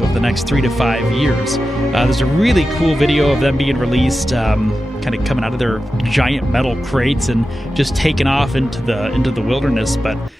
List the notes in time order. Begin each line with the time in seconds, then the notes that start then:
Already playing: F1
0.03 F1 F2 F3 G3 G4 G#4, taiko
0.27 F1 F2 G#3 G4
0.40 A#3 A#4
0.52 A#1 A#2 A#3 F4 G4 A#4, taiko
0.77 A#1 A#2 F4 A#4
1.01 A#1 A#2 C4 C#4 A#4 C5
1.26 A#1 A#2 A#3 A#4, taiko
1.50 A#2 C#4 F4 A#4 C#5
1.75 A#1 A#3 C#4 F4
1.99 A#1 A#2 A#3 F4 A#4, taiko
2.24 A#1 A#2 C#4 F4
2.48 D#1 D#2 D#3 D#4 G4 A#4 D#5, taiko
2.73 D#2 D#4
2.98 D#2 A#3 D#4 F4 G4 F5
3.22 D#2 D#3 G4, taiko
3.34 D#4 D#5
3.46 D#2 C#4 G4 A#4 C#5
3.72 D#2 D#3 A#3
3.96 D#2 D#3 G4, taiko
4.21 D#2 G3 D#4
4.45 G#1 G#2 G#3 C4 G#4 C5, taiko
4.70 G#1 G#2 D#4 G#4
4.94 G#1 G#2 C4 G#4
5.19 G#1 G#2 G#3 G#4, taiko
5.44 G#2 G#4 C5
5.68 G#1 G#3 C4 D#4, taiko high
5.93 G#1 G#2 G#3 G#4, taiko mid
6.17 G#1 G#2 C4 D#4, taiko low
6.42 F1 F2 F3 C4 G4 G#4 C5, taiko
6.66 F1 F2 F4 G4
6.91 F1 F2 A#3 F4 A#4
7.15 F1 F2 F3 G#4, taiko
7.40 F2 G#3 F4 G#4 C5
7.65 F1 F3 C4 F4
7.89 F1 F2 F3 G3 G4 G#4, taiko
8.14 F1 F2 G#3 G4
8.25 A#3 A#4
8.38 A#1 A#2 A#3 F4 G4 A#4 C5, taiko
8.63 A#1 A#2 F4 A#4
8.86 A#1 A#2 C4 C#4 F4 A#4 C5
9.12 A#1 A#2 A#3 A#4, taiko
9.36 A#2 C#4 F4 A#4 C5 C#5
9.61 A#1 A#3 C#4 F4
9.86 A#1 A#2 A#3 G#4 A#4, taiko
10.10 A#1 A#2 C#4 F4